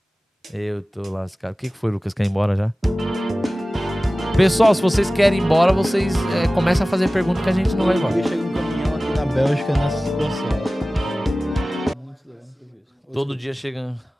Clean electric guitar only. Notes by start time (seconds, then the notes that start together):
2.84 muted clean electric guitar stroke
2.99 A#3 D4 F4 A4
3.14 A#3 D4 F4 A4
3.29 muted clean electric guitar stroke
3.44 muted clean electric guitar stroke
3.59 muted clean electric guitar stroke
3.74 A#3 D4 F4 A4
3.89 A#3 D4 F4 A4
4.04 muted clean electric guitar stroke
4.18 A#3 D4 F4 A4
4.34 muted clean electric guitar stroke
4.49 muted clean electric guitar stroke
4.64 muted clean electric guitar stroke
4.79 muted clean electric guitar stroke
4.94 A#3 D4 F4 A4
5.10 muted clean electric guitar stroke
5.25 muted clean electric guitar stroke
5.39 F#3 A#3 C4 G#4
5.54 F#3 A#3 C4 G#4
5.69 muted clean electric guitar stroke
5.84 muted clean electric guitar stroke
5.99 muted clean electric guitar stroke
6.14 F#3 A#3 C4 G#4
6.29 F#3 A#3 C4 G#4
6.44 muted clean electric guitar stroke
6.59 F#3 A#3 C4 G#4
6.75 muted clean electric guitar stroke
6.90 muted clean electric guitar stroke
7.05 muted clean electric guitar stroke
7.20 muted clean electric guitar stroke
7.35 F#3 A#3 C4 G#4
7.51 muted clean electric guitar stroke
7.65 muted clean electric guitar stroke
7.79 A3 D4 F4 A4
7.94 A3 D4 F4 A4
8.10 muted clean electric guitar stroke
8.25 muted clean electric guitar stroke
8.40 muted clean electric guitar stroke
8.55 A3 D4 F4 A4
8.70 A3 D4 F4 A4
8.85 muted clean electric guitar stroke
9.00 A3 D4 F4 A4
9.15 muted clean electric guitar stroke
9.30 muted clean electric guitar stroke
9.45 muted clean electric guitar stroke
9.60 muted clean electric guitar stroke
9.74 A3 D4 F4 A4
9.90 muted clean electric guitar stroke
10.04 muted clean electric guitar stroke
10.19 G3 C4 D#4 A4
10.34 G3 C4 D#4 A4
10.50 muted clean electric guitar stroke
10.65 muted clean electric guitar stroke
10.80 muted clean electric guitar stroke
10.94 G3 C4 D#4 A4
11.10 G3 C4 D#4 A4
11.25 muted clean electric guitar stroke
11.40 muted clean electric guitar stroke
11.55 A#3 C4 F#4 A4
11.71 A#3 C4 F#4 A4
11.86 muted clean electric guitar stroke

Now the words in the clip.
Eu tô lascado. O que que foi, Lucas? Quer ir embora já? Pessoal, se vocês querem ir embora, vocês é, começam a fazer pergunta que a gente não vai embora. dia chega um caminhão aqui na Bélgica nessa situação. Todo dia chega.